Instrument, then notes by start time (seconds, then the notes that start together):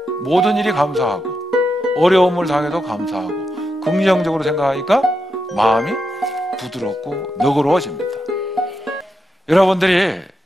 ukulele
Already playing: A#4 C#5 F#5
0.08 F#4
0.37 F#5
0.66 F#4
0.95 A#4
1.25 F#4
1.53 B4
1.84 B4
2.13 G#4
2.41 D#4
2.71 D#5
2.99 D#4
3.29 G#4
3.57 D#4
3.86 D#5
4.15 D#5
4.44 A#4
4.75 F#4
5.03 F#5
5.33 F#4
5.63 A#4
5.91 F#4
6.22 F#5
6.53 D#5
6.82 B4
7.12 G#4
7.40 F#5
7.69 G#4
7.99 B4
8.28 G#4
8.57 F#5
8.87 C#5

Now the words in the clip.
모든 일이 감사하고 어려움을 당해도 감사하고 긍정적으로 생각하니까 마음이 부드럽고 너그러워집니다. 여러분들이